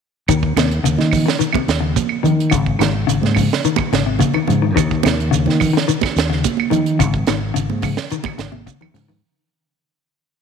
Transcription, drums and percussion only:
0.28 kick medium
0.28 closed hi-hat medium
0.28 high conga soft
0.28 claves medium
0.28 shekere medium
0.43 kick medium
0.57 snare medium
0.57 closed hi-hat medium
0.57 high conga loud
0.57 claves medium
0.57 shekere soft
0.71 closed hi-hat soft
0.85 closed hi-hat medium
0.85 high conga soft
0.85 shekere medium
0.99 snare soft
0.99 high conga medium
1.11 kick medium
1.11 open hi-hat medium
1.11 high conga medium
1.11 low conga medium
1.11 claves medium
1.11 shekere soft
1.28 snare medium
1.40 closed hi-hat medium
1.40 high conga soft
1.40 shekere medium
1.53 kick medium
1.53 high conga medium
1.53 claves medium
1.68 snare medium
1.68 closed hi-hat medium
1.68 shekere soft
1.96 kick medium
1.96 closed hi-hat medium
1.96 high conga medium
1.96 low conga medium
1.96 shekere medium
2.09 claves medium
2.25 closed hi-hat soft
2.25 low conga medium
2.25 shekere soft
2.40 closed hi-hat soft
2.50 kick medium
2.50 closed hi-hat medium
2.50 high conga soft
2.50 claves medium
2.50 shekere medium
2.66 kick medium
2.79 snare medium
2.79 closed hi-hat soft
2.79 high conga loud
2.79 claves medium
2.79 shekere soft
3.09 closed hi-hat medium
3.09 high conga soft
3.09 shekere medium
3.23 snare soft
3.23 high conga medium
3.35 kick medium
3.35 open hi-hat medium
3.35 low conga medium
3.35 claves medium
3.35 shekere soft
3.53 snare medium
3.64 closed hi-hat medium
3.64 high conga soft
3.64 shekere medium
3.76 kick medium
3.76 high conga loud
3.76 claves medium
3.93 snare medium
3.93 closed hi-hat soft
3.93 shekere soft
4.19 kick medium
4.19 closed hi-hat medium
4.19 high conga medium
4.19 low conga medium
4.19 shekere medium
4.34 high conga medium
4.34 claves medium
4.47 closed hi-hat soft
4.47 low conga loud
4.47 shekere soft
4.77 kick loud
4.77 closed hi-hat medium
4.77 high conga soft
4.77 claves medium
4.77 shekere medium
4.91 kick medium
5.03 snare medium
5.03 closed hi-hat soft
5.03 high conga medium
5.03 low conga medium
5.03 claves medium
5.03 shekere soft
5.20 closed hi-hat medium
5.32 closed hi-hat medium
5.32 high conga soft
5.32 shekere medium
5.46 snare soft
5.46 high conga medium
5.60 kick medium
5.60 open hi-hat medium
5.60 high conga medium
5.60 low conga medium
5.60 claves medium
5.60 shekere soft
5.77 snare medium
5.89 closed hi-hat medium
5.89 high conga soft
5.89 shekere medium
6.01 kick medium
6.01 snare soft
6.01 high conga medium
6.01 claves medium
6.16 snare medium
6.16 closed hi-hat medium
6.16 shekere soft
6.32 snare soft
6.44 kick medium
6.44 closed hi-hat medium
6.44 high conga medium
6.44 shekere medium
6.57 high conga medium
6.57 claves medium
6.71 closed hi-hat medium
6.71 low conga medium
6.71 shekere soft
6.86 closed hi-hat medium
7.00 kick medium
7.00 closed hi-hat medium
7.00 high conga soft
7.00 claves medium
7.00 shekere medium
7.14 kick medium
7.26 snare medium
7.26 closed hi-hat medium
7.26 high conga medium
7.26 claves medium
7.26 shekere soft
7.56 closed hi-hat medium
7.56 high conga soft
7.56 shekere medium
7.70 high conga medium
7.82 kick medium
7.82 open hi-hat medium
7.82 low conga medium
7.82 claves medium
7.82 shekere soft
7.97 snare medium
8.10 closed hi-hat medium
8.10 high conga soft
8.10 shekere medium
8.24 kick medium
8.24 high conga medium
8.24 claves medium
8.38 snare medium
8.38 closed hi-hat soft
8.38 shekere soft
8.52 high conga medium
8.67 kick medium
8.67 closed hi-hat medium
8.67 shekere medium
8.81 low conga medium
8.81 claves medium
8.94 open hi-hat medium
8.94 low conga medium
8.94 shekere soft
9.09 low conga loud

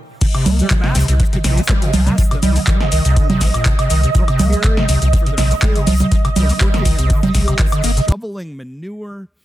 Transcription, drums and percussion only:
0.21 kick loud
0.21 closed hi-hat medium
0.21 crash loud
0.21 shaker soft
0.35 closed hi-hat soft
0.35 high woodblock medium
0.46 open hi-hat loud
0.46 low conga loud
0.46 shaker medium
0.59 closed hi-hat soft
0.59 shaker soft
0.70 kick loud
0.70 clap loud
0.70 closed hi-hat medium
0.70 shaker soft
0.84 snare medium
0.95 snare soft
0.95 open hi-hat loud
0.95 shaker medium
1.08 closed hi-hat medium
1.08 shaker soft
1.20 kick loud
1.20 closed hi-hat medium
1.20 shaker soft
1.33 closed hi-hat soft
1.44 snare medium
1.44 open hi-hat loud
1.44 shaker medium
1.57 closed hi-hat soft
1.57 shaker soft
1.69 kick loud
1.69 clap loud
1.69 closed hi-hat medium
1.69 shaker soft
1.82 closed hi-hat medium
1.93 open hi-hat loud
1.93 low conga loud
1.93 shaker medium
2.07 closed hi-hat soft
2.07 low conga loud
2.07 shaker soft
2.18 kick loud
2.18 closed hi-hat medium
2.18 shaker soft
2.31 closed hi-hat soft
2.31 high woodblock medium
2.43 open hi-hat loud
2.43 low conga loud
2.43 shaker medium
2.56 open hi-hat medium
2.56 shaker soft
2.67 kick loud
2.67 clap loud
2.67 closed hi-hat medium
2.67 shaker soft
2.80 snare medium
2.92 open hi-hat loud
2.92 shaker medium
3.05 closed hi-hat medium
3.05 shaker soft
3.16 kick loud
3.16 closed hi-hat medium
3.16 shaker soft
3.30 closed hi-hat soft
3.30 low conga loud
3.41 kick medium
3.41 snare medium
3.41 open hi-hat loud
3.41 shaker medium
3.54 closed hi-hat soft
3.54 high woodblock medium
3.54 shaker soft
3.66 kick loud
3.66 clap loud
3.66 closed hi-hat medium
3.66 shaker soft
3.79 closed hi-hat medium
3.79 high woodblock medium
3.90 open hi-hat loud
3.90 shaker medium
4.03 closed hi-hat soft
4.03 shaker soft
4.15 kick loud
4.15 closed hi-hat medium
4.15 shaker soft
4.28 closed hi-hat soft
4.28 high woodblock medium
4.39 open hi-hat loud
4.39 low conga loud
4.39 shaker medium
4.53 closed hi-hat soft
4.53 shaker soft
4.64 kick loud
4.64 clap loud
4.64 closed hi-hat medium
4.64 shaker soft
4.77 snare medium
4.89 snare soft
4.89 open hi-hat loud
4.89 shaker medium
5.02 closed hi-hat medium
5.02 shaker soft
5.13 kick loud
5.13 closed hi-hat medium
5.13 shaker soft
5.26 closed hi-hat soft
5.38 snare medium
5.38 open hi-hat loud
5.38 shaker medium
5.51 closed hi-hat soft
5.51 shaker soft
5.62 kick loud
5.62 clap loud
5.62 closed hi-hat medium
5.62 shaker soft
5.76 closed hi-hat medium
5.87 open hi-hat loud
5.87 low conga medium
5.87 shaker medium
6.00 closed hi-hat soft
6.00 low conga loud
6.00 shaker soft
6.12 kick loud
6.12 closed hi-hat medium
6.12 shaker soft
6.25 closed hi-hat soft
6.25 high woodblock medium
6.36 open hi-hat loud
6.36 low conga medium
6.36 shaker medium
6.49 open hi-hat medium
6.49 shaker soft
6.61 kick loud
6.61 clap loud
6.61 closed hi-hat medium
6.61 shaker soft
6.74 snare medium
6.74 closed hi-hat soft
6.85 kick medium
6.85 open hi-hat loud
6.85 shaker medium
6.99 closed hi-hat soft
6.99 shaker soft
7.10 kick loud
7.10 closed hi-hat medium
7.10 shaker soft
7.23 closed hi-hat soft
7.23 low conga medium
7.35 kick medium
7.35 snare medium
7.35 open hi-hat loud
7.35 shaker medium
7.48 closed hi-hat soft
7.48 high woodblock medium
7.48 shaker soft
7.59 kick loud
7.59 clap loud
7.59 closed hi-hat medium
7.59 shaker soft
7.72 closed hi-hat soft
7.72 high woodblock medium
7.84 open hi-hat loud
7.84 shaker medium
7.97 closed hi-hat soft
7.97 shaker soft
8.08 kick loud
8.08 closed hi-hat medium
8.08 shaker soft

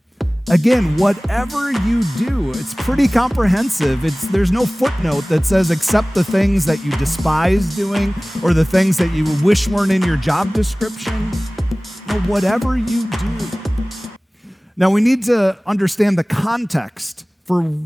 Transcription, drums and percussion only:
0.21 kick loud
0.47 open hi-hat medium
0.47 high conga medium
0.72 kick loud
0.72 clap loud
0.85 low conga medium
0.98 open hi-hat medium
0.98 high conga medium
0.98 low conga medium
1.24 kick loud
1.37 high conga medium
1.50 open hi-hat medium
1.75 kick loud
1.75 clap loud
1.75 high conga medium
2.02 open hi-hat medium
2.15 high conga medium
2.27 kick loud
2.54 open hi-hat loud
2.54 high conga loud
2.79 kick loud
2.79 clap loud
2.92 low conga medium
3.04 kick medium
3.04 open hi-hat loud
3.04 high conga medium
3.04 low conga medium
3.31 kick loud
3.43 high conga medium
3.57 open hi-hat loud
3.82 kick loud
3.82 clap loud
3.82 high conga medium
4.08 open hi-hat loud
4.22 high conga medium
4.34 kick loud
4.60 open hi-hat medium
4.60 high conga loud
4.86 kick loud
4.86 clap loud
4.98 low conga medium
5.11 open hi-hat loud
5.11 high conga medium
5.11 low conga medium
5.38 kick loud
5.50 high conga medium
5.64 open hi-hat loud
5.89 kick loud
5.89 clap loud
5.89 high conga medium
6.15 open hi-hat loud
6.28 high conga medium
6.41 kick loud
6.67 open hi-hat loud
6.67 high conga medium
6.92 kick loud
6.92 clap loud
7.05 open hi-hat medium
7.05 low conga medium
7.19 kick medium
7.19 open hi-hat loud
7.19 high conga medium
7.19 low conga medium
7.45 kick loud
7.57 high conga medium
7.70 open hi-hat loud
7.96 kick loud
7.96 clap loud
7.96 high conga medium
8.22 open hi-hat loud
8.35 high conga medium
8.48 kick loud
8.48 closed hi-hat medium
8.62 muted conga soft
8.74 open hi-hat loud
8.74 high conga medium
8.87 closed hi-hat soft
8.99 kick loud
8.99 clap loud
8.99 closed hi-hat medium
8.99 muted conga medium
9.13 low conga medium
9.26 open hi-hat loud
9.26 high conga medium
9.26 low conga medium
9.39 closed hi-hat soft
9.52 kick loud
9.52 closed hi-hat medium
9.52 muted conga soft
9.66 high conga medium
9.77 open hi-hat loud
9.90 closed hi-hat soft
9.90 muted conga medium
10.03 kick loud
10.03 clap loud
10.03 closed hi-hat medium
10.03 high conga medium
10.29 open hi-hat loud
10.42 closed hi-hat soft
10.42 muted conga medium
10.42 high conga medium
10.55 kick loud
10.55 closed hi-hat medium
10.81 open hi-hat loud
10.81 muted conga medium
10.81 high conga medium
10.94 closed hi-hat medium
11.07 kick loud
11.07 clap loud
11.07 closed hi-hat medium
11.20 low conga medium
11.33 kick medium
11.33 open hi-hat loud
11.33 muted conga soft
11.33 high conga medium
11.33 low conga medium
11.46 closed hi-hat soft
11.58 kick loud
11.58 closed hi-hat medium
11.71 muted conga medium
11.71 high conga medium
11.84 open hi-hat loud
11.97 closed hi-hat soft
12.10 kick loud
12.10 clap loud
12.10 closed hi-hat medium
12.10 high conga medium
12.25 muted conga soft
12.36 open hi-hat loud
12.49 closed hi-hat soft
12.49 high conga medium
12.62 kick loud
12.62 closed hi-hat medium
12.62 muted conga medium
12.87 open hi-hat medium
12.87 high conga medium
13.01 closed hi-hat medium
13.13 kick loud
13.13 clap loud
13.13 closed hi-hat medium
13.13 muted conga soft
13.26 low conga medium
13.39 open hi-hat medium
13.39 high conga medium
13.39 low conga medium
13.52 closed hi-hat medium
13.52 muted conga medium
13.65 kick loud
13.65 closed hi-hat medium
13.78 high conga medium
13.91 open hi-hat loud
14.04 closed hi-hat soft
14.04 muted conga medium

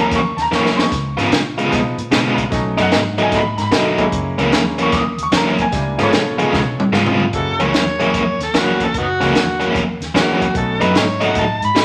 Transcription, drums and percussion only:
0.11 kick loud
0.11 snare soft
0.11 closed hi-hat medium
0.38 snare soft
0.38 closed hi-hat medium
0.52 snare medium
0.66 snare medium
0.79 snare medium
0.92 kick loud
0.92 snare soft
0.92 closed hi-hat medium
1.19 snare soft
1.19 closed hi-hat medium
1.32 snare loud
1.32 closed hi-hat medium
1.59 closed hi-hat medium
1.72 kick medium
1.72 snare soft
1.72 closed hi-hat medium
1.99 closed hi-hat medium
2.12 snare loud
2.12 closed hi-hat medium
2.38 kick medium
2.38 closed hi-hat medium
2.52 kick loud
2.52 snare soft
2.52 closed hi-hat medium
2.78 snare soft
2.78 closed hi-hat medium
2.92 snare loud
2.92 closed hi-hat medium
3.18 closed hi-hat medium
3.32 kick loud
3.32 snare soft
3.32 closed hi-hat medium
3.58 snare soft
3.58 closed hi-hat medium
3.72 snare loud
3.72 closed hi-hat medium
3.98 kick medium
3.98 closed hi-hat medium
4.12 kick loud
4.12 closed hi-hat medium
4.39 closed hi-hat medium
4.52 snare loud
4.52 closed hi-hat medium
4.78 closed hi-hat medium
4.92 kick loud
4.92 snare soft
4.92 closed hi-hat medium
5.19 closed hi-hat medium
5.32 snare loud
5.32 closed hi-hat medium
5.58 kick medium
5.58 closed hi-hat medium
5.72 kick loud
5.72 snare soft
5.72 closed hi-hat medium
5.99 snare soft
5.99 closed hi-hat medium
6.13 snare loud
6.13 closed hi-hat medium
6.39 closed hi-hat medium
6.53 kick loud
6.53 snare medium
6.80 mid tom medium
6.94 snare medium
7.06 floor tom loud
7.20 floor tom medium
7.33 kick loud
7.33 closed hi-hat medium
7.60 closed hi-hat medium
7.74 snare medium
7.74 closed hi-hat medium
8.00 closed hi-hat medium
8.14 kick loud
8.14 closed hi-hat medium
8.41 snare soft
8.41 closed hi-hat medium
8.54 snare loud
8.54 closed hi-hat medium
8.80 kick medium
8.80 closed hi-hat medium
8.94 kick loud
8.94 closed hi-hat medium
9.21 snare soft
9.21 closed hi-hat medium
9.35 snare loud
9.35 closed hi-hat medium
9.61 closed hi-hat medium
9.75 kick loud
9.75 closed hi-hat medium
10.02 snare soft
10.02 closed hi-hat medium
10.16 snare loud
10.16 closed hi-hat medium
10.41 kick medium
10.41 closed hi-hat medium
10.55 kick loud
10.55 closed hi-hat medium
10.81 closed hi-hat medium
10.95 snare loud
10.95 closed hi-hat medium
11.21 closed hi-hat soft
11.35 kick loud
11.35 closed hi-hat medium
11.62 closed hi-hat medium
11.76 snare loud
11.76 closed hi-hat medium

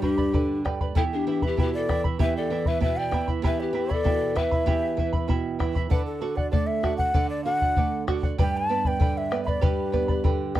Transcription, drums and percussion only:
0.03 bombo low soft
0.18 bombo low soft
0.34 bombo low medium
0.66 bombo rim medium
0.66 bombo low soft
0.81 bombo low medium
0.96 bombo low medium
1.42 bombo low medium
1.58 bombo low medium
1.89 bombo rim medium
1.89 bombo low medium
2.05 bombo low medium
2.20 bombo low medium
2.66 bombo low medium
2.82 bombo low medium
3.12 bombo rim soft
3.12 bombo low soft
3.28 bombo low medium
3.44 bombo low medium
3.91 bombo low medium
4.06 bombo low medium
4.36 bombo rim medium
4.36 bombo low soft
4.52 bombo low medium
4.67 bombo low medium
4.98 bombo low medium
5.13 bombo low medium
5.29 bombo low medium
5.60 bombo rim soft
5.60 bombo low medium
5.76 bombo low medium
5.91 bombo low medium
6.37 bombo low medium
6.53 bombo low medium
6.84 bombo rim soft
6.84 bombo low soft
6.99 bombo low medium
7.14 bombo low medium
7.62 bombo low medium
7.77 bombo low medium
8.08 bombo rim medium
8.08 bombo low soft
8.23 bombo low medium
8.39 bombo low medium
8.85 bombo low medium
9.01 bombo low medium
9.32 bombo rim medium
9.47 bombo low medium
9.63 bombo low medium
9.94 bombo low medium
10.09 bombo low medium
10.25 bombo low medium
10.55 bombo rim soft
10.55 bombo low medium

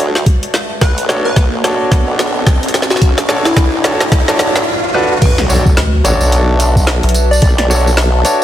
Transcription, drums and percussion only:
0.15 snare medium
0.26 kick loud
0.26 closed hi-hat medium
0.43 closed hi-hat medium
0.54 snare medium
0.54 closed hi-hat medium
0.81 kick loud
0.81 snare medium
0.81 closed hi-hat medium
0.98 closed hi-hat medium
1.09 snare medium
1.36 kick medium
1.36 snare medium
1.36 closed hi-hat medium
1.64 snare medium
1.64 closed hi-hat medium
1.91 kick loud
1.91 snare medium
1.91 closed hi-hat medium
2.19 snare medium
2.19 closed hi-hat medium
2.46 kick loud
2.46 snare medium
2.46 closed hi-hat medium
2.63 closed hi-hat soft
2.68 closed hi-hat medium
2.74 snare medium
2.74 closed hi-hat medium
2.82 snare medium
2.90 snare medium
2.96 snare soft
3.01 kick loud
3.01 closed hi-hat medium
3.18 snare loud
3.18 closed hi-hat medium
3.29 snare medium
3.45 snare medium
3.56 kick loud
3.56 snare loud
3.56 closed hi-hat medium
3.84 snare medium
3.84 closed hi-hat medium
4.00 snare medium
4.11 kick loud
4.11 snare loud
4.11 closed hi-hat medium
4.28 snare medium
4.39 snare loud
4.39 closed hi-hat medium
4.56 snare medium
5.22 kick loud
5.22 closed hi-hat medium
5.22 crash loud
5.22 tambourine soft
5.38 snare medium
5.38 closed hi-hat medium
5.50 tambourine loud
5.66 kick loud
5.66 tambourine medium
5.77 snare loud
5.77 closed hi-hat medium
5.77 tambourine soft
6.05 closed hi-hat medium
6.05 tambourine loud
6.21 tambourine medium
6.32 closed hi-hat medium
6.32 tambourine soft
6.60 closed hi-hat medium
6.60 tambourine medium
6.76 kick medium
6.76 tambourine medium
6.87 snare loud
6.87 closed hi-hat medium
6.87 tambourine soft
7.03 closed hi-hat medium
7.09 closed hi-hat medium
7.15 closed hi-hat medium
7.15 tambourine loud
7.33 tambourine medium
7.42 kick loud
7.42 closed hi-hat medium
7.42 tambourine soft
7.58 snare medium
7.58 closed hi-hat medium
7.71 tambourine medium
7.87 tambourine medium
7.97 snare loud
7.97 closed hi-hat medium
7.97 tambourine soft
8.25 closed hi-hat medium
8.25 tambourine medium

